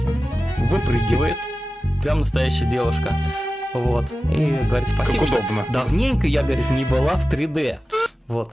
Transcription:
0.06 fingered electric bass C#2, string section A#3 A#4
0.15 string section B3 B4
0.23 string section C#4 C#5
0.32 fingered electric bass F1, string section D#4 D#5
0.39 string section E4 E5
0.48 string section F#4 F#5
0.57 fingered electric bass F#1, string section G#4 G#5
0.83 fingered electric bass F#1
1.08 fingered electric bass E1
1.84 fingered electric bass F#1
2.09 fingered electric bass G#1
2.33 fingered electric bass D#2, string section G4 G5
2.84 fingered electric bass D#2
3.10 fingered electric bass D#2
3.85 fingered electric bass C#2
4.10 string section A#3 A#4
4.19 string section B3 B4
4.24 fingered electric bass D#2, string section C#4 C#5
4.36 fingered electric bass D#3, string section D#4 D#5
4.44 string section E4 E5
4.53 string section G4 G5
4.61 fingered electric bass G#1, string section G#4 G#5
4.87 fingered electric bass G#1
5.12 fingered electric bass F#1
5.87 fingered electric bass G#1
6.12 fingered electric bass B1
6.37 fingered electric bass C#2, string section E4 E5
6.89 fingered electric bass C#2
7.14 fingered electric bass C#2
7.93 tenor saxophone A#4

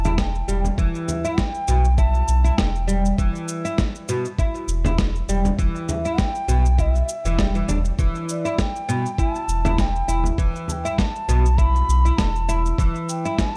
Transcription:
Already playing: sub bass E1, bansuri A5
0.05 oud E4, frame drum, shaker
0.18 bansuri G5, kick, snare, shaker
0.35 shaker
0.48 sub bass E1, oud G3, shaker
0.64 frame drum, shaker
0.78 sub bass E1, oud E3, kick, shaker
0.95 shaker
1.08 bansuri E5, frame drum, shaker
1.25 oud E4, shaker
1.38 bansuri G5, kick, snare, shaker
1.54 shaker
1.68 sub bass B1, oud B2, shaker
1.85 shaker
1.98 oud E4, bansuri A5, kick, shaker
2.14 shaker
2.28 sub bass B1, shaker
2.44 oud E4, shaker
2.58 sub bass E1, bansuri G5, kick, snare, shaker
2.75 shaker
2.88 oud G3, shaker
3.05 shaker
3.18 sub bass E1, oud E3, kick, shaker
3.35 shaker
3.48 shaker
3.65 oud E4, shaker
3.78 kick, snare, shaker
3.95 shaker
4.08 oud B2, shaker
4.25 shaker
4.38 oud E4, kick, shaker
4.55 shaker
4.68 sub bass E1, shaker
4.84 oud E4, frame drum, shaker
4.98 kick, snare, shaker
5.15 shaker
5.28 sub bass E1, oud G3, shaker
5.45 frame drum, shaker
5.59 sub bass E1, oud E3, kick, shaker
5.76 shaker
5.89 bansuri E5, frame drum, shaker
6.05 oud E4, shaker
6.18 bansuri G5, kick, snare, shaker
6.35 shaker
6.48 sub bass B1, oud B2, shaker
6.65 shaker
6.78 oud E4, bansuri D#5, kick, shaker
6.94 bansuri E5, shaker
7.09 shaker
7.25 sub bass E1, oud E3, shaker
7.39 oud G3, kick, snare, shaker
7.55 oud E3, shaker
7.68 sub bass E1, oud D4, frame drum, shaker
7.85 shaker
7.99 sub bass E1, oud E3, kick, shaker
8.15 shaker
8.29 bansuri D5, shaker
8.45 oud E4, shaker
8.58 bansuri G5, kick, snare, shaker
8.76 shaker
8.89 oud B2, shaker
9.06 shaker
9.18 oud E4, bansuri A5, kick, shaker
9.35 shaker
9.48 sub bass E1, shaker
9.65 oud E4, frame drum, shaker
9.78 bansuri G5, kick, snare, shaker
9.96 shaker
10.08 sub bass E1, oud E4, shaker
10.24 frame drum, shaker
10.38 sub bass E1, oud E3, kick, shaker
10.56 shaker
10.68 bansuri A5, frame drum, shaker
10.72 bansuri G5
10.85 oud E4, shaker
10.98 bansuri A5, kick, snare, shaker
11.15 shaker
11.28 sub bass B1, oud B2, shaker
11.46 shaker
11.58 oud E4, bansuri B5, kick, shaker
11.76 shaker
11.88 sub bass B1, shaker
12.05 oud E4, shaker
12.18 sub bass E1, bansuri A5, kick, snare, shaker
12.35 shaker
12.49 oud E4, shaker
12.66 shaker
12.78 sub bass E1, oud E3, kick, shaker
12.95 shaker
13.09 bansuri G5, shaker
13.25 oud E4, shaker
13.38 bansuri G#5, kick, snare, shaker
13.51 bansuri A5

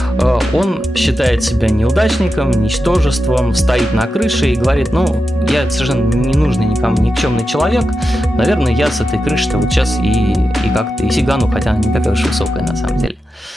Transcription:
Already playing: wobble bass B1, analog synth pad B3 F#4 C#5
0.21 kick, closed hi-hat
0.42 snare, clap, closed hi-hat
0.63 closed hi-hat
0.84 wobble bass D2, closed hi-hat
0.96 cross-stick
1.05 kick, closed hi-hat
1.17 closed hi-hat
1.26 kick, closed hi-hat
1.38 cross-stick
1.47 wobble bass D2, kick, cross-stick, closed hi-hat
1.68 closed hi-hat
1.90 closed hi-hat
2.11 snare, clap, closed hi-hat
2.32 wobble bass B1, closed hi-hat
2.53 closed hi-hat
2.74 wobble bass F#1, cross-stick, closed hi-hat
2.86 closed hi-hat
2.95 wobble bass B1, kick, closed hi-hat
3.07 cross-stick
3.16 closed hi-hat
3.37 closed hi-hat
3.59 kick, closed hi-hat
3.80 snare, clap, closed hi-hat
4.01 closed hi-hat
4.22 wobble bass D2, closed hi-hat
4.34 cross-stick
4.43 kick, closed hi-hat
4.55 closed hi-hat
4.64 kick, closed hi-hat
4.76 cross-stick
4.85 wobble bass D2, kick, cross-stick, closed hi-hat
5.07 closed hi-hat
5.28 closed hi-hat
5.49 snare, clap, closed hi-hat
5.70 wobble bass B1, closed hi-hat
5.91 closed hi-hat
6.12 wobble bass F#1, cross-stick, closed hi-hat
6.24 closed hi-hat
6.33 wobble bass B1, analog synth pad F#5, kick, closed hi-hat
6.45 cross-stick
6.54 closed hi-hat
6.76 closed hi-hat
6.97 kick, closed hi-hat
7.18 snare, clap, closed hi-hat
7.39 closed hi-hat
7.60 wobble bass D2, closed hi-hat
7.72 cross-stick
7.81 kick, closed hi-hat
7.93 closed hi-hat
8.02 kick, closed hi-hat
8.14 cross-stick
8.23 wobble bass D2, kick, cross-stick, closed hi-hat
8.45 closed hi-hat
8.66 closed hi-hat
8.87 snare, clap, closed hi-hat
9.08 wobble bass B1, closed hi-hat
9.29 closed hi-hat
9.50 wobble bass F#1, cross-stick, closed hi-hat
9.62 closed hi-hat
9.71 wobble bass B1, kick, closed hi-hat
9.83 cross-stick
9.93 closed hi-hat
10.14 closed hi-hat
10.35 kick, closed hi-hat
10.56 snare, clap, closed hi-hat
10.77 closed hi-hat
10.98 wobble bass D2, closed hi-hat
11.10 cross-stick
11.19 kick, closed hi-hat
11.31 closed hi-hat
11.40 kick, closed hi-hat
11.52 cross-stick
11.62 wobble bass D2, kick, cross-stick, closed hi-hat
11.83 closed hi-hat
12.04 closed hi-hat
12.25 snare, clap, closed hi-hat
12.46 wobble bass A1, closed hi-hat
12.67 closed hi-hat
12.88 wobble bass F#1, cross-stick, closed hi-hat
13.00 closed hi-hat

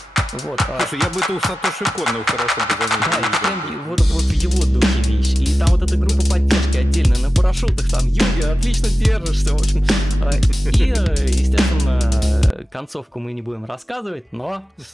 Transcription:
0.18 kick, clap, closed hi-hat
0.29 closed hi-hat
0.39 closed hi-hat
0.60 kick, clap, closed hi-hat
0.81 clap, closed hi-hat
1.02 kick, clap, closed hi-hat
1.13 closed hi-hat
1.18 closed hi-hat
1.23 clap, closed hi-hat
1.44 kick, clap, closed hi-hat
1.66 clap, closed hi-hat
1.87 kick, clap, closed hi-hat
1.98 closed hi-hat
2.08 clap, closed hi-hat
2.29 kick, clap, closed hi-hat
2.40 clap
2.50 clap, closed hi-hat
2.61 clap
2.71 kick, clap, closed hi-hat
2.82 clap, closed hi-hat
2.87 closed hi-hat
2.92 clap, closed hi-hat
3.03 clap
3.13 kick, clap, closed hi-hat
3.25 clap
3.35 clap, closed hi-hat
3.46 clap
3.98 sub bass C2, kick, closed hi-hat, crash
4.19 closed hi-hat
4.30 kick
4.40 closed hi-hat
4.51 closed hi-hat
4.56 closed hi-hat
4.61 closed hi-hat
4.82 snare, closed hi-hat
5.04 closed hi-hat
5.25 closed hi-hat
5.36 closed hi-hat
5.46 sub bass C#2, open hi-hat
5.67 kick, closed hi-hat
5.88 closed hi-hat
6.09 closed hi-hat
6.20 closed hi-hat
6.25 closed hi-hat
6.30 closed hi-hat
6.51 snare, closed hi-hat
6.73 closed hi-hat
6.94 closed hi-hat
7.05 kick, closed hi-hat
7.15 sub bass F1, open hi-hat
7.36 kick, closed hi-hat
7.57 closed hi-hat
7.68 kick
7.78 closed hi-hat
7.89 closed hi-hat
7.94 closed hi-hat
7.99 closed hi-hat
8.20 snare, closed hi-hat
8.42 closed hi-hat
8.63 closed hi-hat
8.74 closed hi-hat
8.84 open hi-hat
9.05 sub bass G1, kick, closed hi-hat
9.26 closed hi-hat
9.47 closed hi-hat
9.58 closed hi-hat
9.63 closed hi-hat
9.68 closed hi-hat
9.90 snare, closed hi-hat
10.11 closed hi-hat
10.32 closed hi-hat
10.43 kick, closed hi-hat
10.53 open hi-hat
10.74 sub bass C2, kick, closed hi-hat
10.95 closed hi-hat
11.06 kick
11.16 closed hi-hat
11.27 closed hi-hat
11.32 closed hi-hat
11.37 closed hi-hat
11.59 snare, closed hi-hat
11.80 closed hi-hat
12.01 closed hi-hat
12.12 closed hi-hat
12.22 sub bass C#2, open hi-hat
12.43 kick, closed hi-hat

